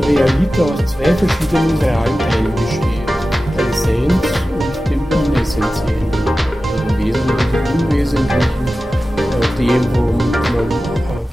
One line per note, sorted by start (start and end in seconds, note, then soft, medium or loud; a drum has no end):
0.00 0.13 A#1 medium
0.00 1.54 G#3 medium
0.00 0.49 C4 medium
0.00 2.48 D4 medium
0.00 0.49 A#4 medium
0.00 0.08 A#4 loud
0.00 1.51 C5 medium
0.00 5.58 D5 medium
0.00 1.54 G5 medium
0.00 4.56 G5 medium
0.00 cross-stick medium
0.00 open hi-hat loud
0.00 low conga medium
0.16 0.26 F2 loud
0.16 0.29 G4 medium
0.16 0.29 G#4 medium
0.16 0.29 C5 medium
0.16 0.30 D5 loud
0.16 closed hi-hat medium
0.23 1.55 G#3 medium
0.28 0.40 D2 medium
0.28 0.31 C5 medium
0.28 kick loud
0.28 clap loud
0.28 closed hi-hat medium
0.36 2.48 C5 medium
0.53 0.57 C5 loud
0.53 open hi-hat loud
0.53 low conga loud
0.67 closed hi-hat medium
0.79 0.84 A#4 loud
0.79 kick loud
0.79 closed hi-hat soft
1.04 1.16 F1 loud
1.04 1.52 G4 medium
1.04 1.52 G#4 medium
1.04 1.08 C5 medium
1.04 1.53 C5 medium
1.04 1.53 D5 medium
1.04 open hi-hat loud
1.04 muted conga medium
1.18 1.52 A#1 medium
1.18 closed hi-hat medium
1.29 1.33 C5 loud
1.29 kick loud
1.29 clap loud
1.29 closed hi-hat medium
1.54 3.82 G3 medium
1.54 2.16 F4 medium
1.54 4.56 F4 medium
1.54 3.82 F4 medium
1.54 2.17 G4 medium
1.54 1.60 A#4 loud
1.54 7.87 A#4 medium
1.54 2.17 A#4 medium
1.54 2.17 G5 medium
1.54 open hi-hat loud
1.69 1.79 G1 medium
1.69 closed hi-hat medium
1.69 muted conga soft
1.81 2.16 G1 loud
1.81 1.84 C5 medium
1.81 kick loud
1.81 closed hi-hat soft
1.95 kick medium
1.95 muted conga medium
2.05 4.56 A#4 medium
2.05 2.09 C5 loud
2.05 cross-stick medium
2.05 open hi-hat loud
2.05 low conga medium
2.19 2.30 D2 loud
2.19 2.32 F4 medium
2.19 2.33 G4 medium
2.19 2.33 A#4 medium
2.19 2.33 D5 loud
2.19 closed hi-hat medium
2.31 2.43 C2 medium
2.31 2.37 A#4 loud
2.31 kick loud
2.31 clap loud
2.31 closed hi-hat medium
2.45 cross-stick medium
2.57 2.60 C5 medium
2.57 open hi-hat loud
2.57 low conga medium
2.71 closed hi-hat medium
2.71 high conga medium
2.82 2.86 C5 loud
2.82 kick loud
2.82 closed hi-hat soft
2.96 muted conga medium
3.07 3.19 D1 loud
3.07 3.30 F4 medium
3.07 3.30 G4 medium
3.07 3.30 A#4 medium
3.07 3.30 D5 medium
3.07 3.13 C6 loud
3.07 cross-stick medium
3.07 open hi-hat loud
3.07 muted conga medium
3.07 high conga medium
3.22 3.69 G1 medium
3.22 closed hi-hat medium
3.22 muted conga soft
3.33 3.36 C6 medium
3.33 kick loud
3.33 clap loud
3.33 closed hi-hat medium
3.47 high conga medium
3.58 3.73 F4 medium
3.58 3.73 G4 medium
3.58 3.74 A#4 medium
3.58 3.64 C5 loud
3.58 3.74 D5 loud
3.58 open hi-hat loud
3.73 3.82 G1 medium
3.73 3.75 A#4 loud
3.73 closed hi-hat medium
3.84 4.20 C2 loud
3.84 5.60 D#3 medium
3.84 5.60 C4 medium
3.84 6.55 D#4 loud
3.84 3.89 A#4 loud
3.84 kick loud
3.84 closed hi-hat soft
4.09 4.13 C5 medium
4.09 cross-stick medium
4.09 open hi-hat loud
4.09 low conga medium
4.17 6.40 D5 medium
4.23 4.33 G1 loud
4.23 4.36 D4 loud
4.23 4.36 D#4 medium
4.23 4.36 A#4 medium
4.23 4.36 C5 loud
4.23 closed hi-hat medium
4.35 4.47 F2 medium
4.35 4.38 C5 loud
4.35 kick loud
4.35 clap loud
4.35 closed hi-hat medium
4.60 4.66 A#4 loud
4.60 open hi-hat medium
4.60 low conga medium
4.65 6.55 A#5 medium
4.74 closed hi-hat medium
4.86 4.89 C5 medium
4.86 kick loud
4.86 closed hi-hat soft
5.11 5.23 G1 loud
5.11 5.59 D4 medium
5.11 5.59 D#4 medium
5.11 5.59 A#4 medium
5.11 5.14 C5 loud
5.11 5.60 C5 medium
5.11 open hi-hat loud
5.11 muted conga medium
5.25 5.59 C2 medium
5.25 closed hi-hat medium
5.36 5.42 A#4 loud
5.36 kick loud
5.36 clap loud
5.36 closed hi-hat medium
5.61 7.89 G#3 medium
5.61 8.63 C4 medium
5.61 6.23 G4 medium
5.61 6.23 G#4 medium
5.61 6.24 A#4 medium
5.61 7.89 C5 loud
5.61 5.65 C5 medium
5.61 6.24 F5 medium
5.61 9.65 G5 medium
5.61 open hi-hat medium
5.76 5.86 G#1 medium
5.76 closed hi-hat medium
5.76 muted conga soft
5.87 6.23 G#1 loud
5.87 5.91 C5 loud
5.87 kick loud
5.87 closed hi-hat soft
5.96 8.63 A#4 loud
6.00 kick medium
6.00 muted conga medium
6.13 6.18 A#4 loud
6.13 cross-stick medium
6.13 open hi-hat loud
6.13 low conga medium
6.26 6.36 D#2 medium
6.26 6.39 G4 medium
6.26 6.39 G#4 medium
6.26 6.40 A#4 medium
6.26 6.40 C5 loud
6.26 closed hi-hat medium
6.38 6.50 C2 medium
6.38 6.41 C5 medium
6.38 kick loud
6.38 clap loud
6.38 closed hi-hat medium
6.52 cross-stick medium
6.64 6.67 C5 loud
6.64 11.18 G5 medium
6.64 open hi-hat medium
6.64 low conga medium
6.77 closed hi-hat medium
6.77 high conga medium
6.89 6.94 A#4 loud
6.89 kick loud
6.89 closed hi-hat medium
7.02 muted conga medium
7.14 7.26 D#1 loud
7.14 7.18 C5 medium
7.14 cross-stick loud
7.14 open hi-hat loud
7.14 muted conga medium
7.14 high conga medium
7.28 7.76 G#1 medium
7.28 7.49 G4 medium
7.28 7.50 G#4 medium
7.28 7.50 A#4 medium
7.28 7.50 C5 medium
7.28 closed hi-hat medium
7.28 muted conga soft
7.39 7.43 C5 loud
7.39 kick loud
7.39 clap loud
7.39 closed hi-hat medium
7.53 7.66 G4 loud
7.53 7.67 G#4 medium
7.53 7.67 A#4 medium
7.53 7.67 F5 loud
7.53 high conga medium
7.65 7.71 A#4 loud
7.65 open hi-hat medium
7.79 7.89 G#1 medium
7.79 closed hi-hat medium
7.91 8.27 A#1 loud
7.91 9.67 G#3 medium
7.91 10.55 D4 loud
7.91 9.67 C5 medium
7.91 7.94 C5 medium
7.91 11.18 D5 loud
7.91 kick loud
7.91 closed hi-hat medium
8.16 8.19 C5 loud
8.16 cross-stick medium
8.16 open hi-hat loud
8.16 low conga medium
8.30 8.40 F2 loud
8.30 8.43 G4 loud
8.30 8.43 G#4 medium
8.30 8.43 C5 medium
8.30 8.43 D5 loud
8.30 closed hi-hat medium
8.37 10.61 C5 medium
8.37 clap loud
8.42 8.53 D2 medium
8.42 8.47 A#4 loud
8.42 kick loud
8.42 closed hi-hat medium
8.67 8.70 C5 medium
8.67 open hi-hat medium
8.67 low conga loud
8.81 closed hi-hat medium
8.93 8.96 C5 loud
8.93 kick loud
8.93 closed hi-hat medium
9.17 9.30 F1 loud
9.17 9.66 G4 medium
9.17 9.66 G#4 medium
9.17 9.23 A#4 loud
9.17 9.66 C5 medium
9.17 9.66 D5 medium
9.17 open hi-hat loud
9.17 muted conga medium
9.32 9.66 A#1 medium
9.32 closed hi-hat medium
9.43 9.47 C5 medium
9.43 kick loud
9.43 clap loud
9.43 closed hi-hat medium
9.68 11.18 G3 medium
9.68 10.30 F4 medium
9.68 11.18 F4 medium
9.68 10.30 G4 medium
9.68 11.18 A#4 medium
9.68 10.30 A#4 medium
9.68 9.72 C5 loud
9.68 10.31 G5 medium
9.68 open hi-hat medium
9.82 9.92 G1 medium
9.82 closed hi-hat medium
9.82 muted conga soft
9.94 10.30 G1 loud
9.94 10.00 A#4 medium
9.94 kick loud
9.94 closed hi-hat soft
10.08 kick medium
10.20 10.23 C5 medium
10.20 cross-stick medium
10.20 open hi-hat loud
10.20 low conga medium
10.33 10.43 D2 medium
10.33 10.46 F4 medium
10.33 10.46 G4 medium
10.33 10.46 A#4 medium
10.33 10.47 D5 loud
10.33 closed hi-hat medium
10.45 10.57 C2 medium
10.45 10.48 C5 loud
10.45 kick loud
10.45 clap loud
10.45 closed hi-hat medium
10.54 11.18 A#4 medium
10.59 cross-stick medium
10.71 10.76 A#4 loud
10.71 open hi-hat medium
10.71 low conga loud
10.84 closed hi-hat medium
10.84 high conga medium
10.96 10.99 C5 medium
10.96 kick loud
10.96 closed hi-hat medium
10.96 swell medium
11.09 muted conga medium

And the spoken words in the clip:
Realita aus zwei verschiedenen realen Teilen besteht, der Essenz und dem Inessentiellen, also dem Wesentlichen, dem Unwesentlichen, äh, dem, womit man äh,